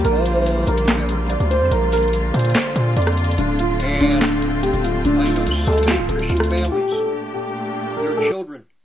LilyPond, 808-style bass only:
\new Staff \with { instrumentName = "808-style bass" } { \clef bass \time 4/4 \key g \minor \tempo 4 = 144 bes,,4. bes,,4.~ bes,,16 d,8 f,16 | bes,,4. bes,8 r8 bes,8 f,4 | d,,4. d,,4.~ d,,16 d,,8. | d,,4 d,8 d,8. c,,16 d,,8 d,4 |
r1 | }